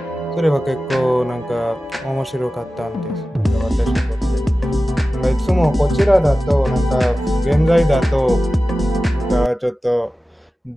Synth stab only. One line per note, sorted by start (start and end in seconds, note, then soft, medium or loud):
3.45 3.72 C3 medium
3.45 3.72 A3 medium
3.45 3.72 B3 medium
3.45 3.72 G4 medium
3.86 4.01 C3 medium
3.86 4.01 A3 medium
3.86 4.01 B3 medium
3.86 4.01 G4 loud
4.22 4.59 C3 medium
4.22 4.59 A3 medium
4.22 4.59 B3 medium
4.22 4.59 G4 medium
4.62 4.77 C3 loud
4.62 4.77 A3 medium
4.62 4.77 B3 medium
4.62 4.77 G4 loud
4.88 5.09 C3 medium
4.88 5.09 A3 medium
4.88 5.09 B3 medium
4.88 5.09 G4 medium
5.13 5.46 C3 medium
5.13 5.46 A3 medium
5.13 5.46 B3 medium
5.13 5.46 A4 medium
5.49 5.76 C3 medium
5.49 5.76 A3 medium
5.49 5.76 B3 medium
5.49 5.76 G4 medium
5.89 6.04 C3 medium
5.89 6.04 A3 medium
5.89 6.04 B3 medium
5.89 6.04 G4 loud
6.25 6.62 C3 medium
6.25 6.62 A3 medium
6.25 6.62 B3 medium
6.25 6.62 G4 medium
6.66 6.81 C3 loud
6.66 6.81 A3 medium
6.66 6.81 B3 medium
6.66 6.81 G4 loud
6.91 7.12 C3 medium
6.91 7.12 A3 medium
6.91 7.12 B3 medium
6.91 7.12 G4 medium
7.17 7.50 F3 medium
7.17 7.50 A3 medium
7.17 7.50 B3 medium
7.17 7.50 A4 medium
7.52 7.79 F3 medium
7.52 7.79 A3 medium
7.52 7.79 B3 medium
7.52 7.79 G4 medium
7.93 8.08 F3 medium
7.93 8.08 A3 medium
7.93 8.08 B3 medium
7.93 8.08 G4 loud
8.28 8.65 F3 medium
8.28 8.65 A3 medium
8.28 8.65 B3 medium
8.28 8.66 G4 medium
8.69 8.84 F3 loud
8.69 8.84 A3 medium
8.69 8.84 B3 medium
8.69 8.84 G4 loud
8.95 9.15 F3 medium
8.95 9.15 A3 medium
8.95 9.15 B3 medium
8.95 9.15 G4 medium
9.20 9.46 F3 medium
9.20 9.46 A3 medium
9.20 9.46 B3 medium
9.20 9.46 A4 medium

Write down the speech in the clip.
それは結構なんか面白かったんです。なんか私にとって。なんかいつもこちらだと、なんか現在だと、なんかちょっと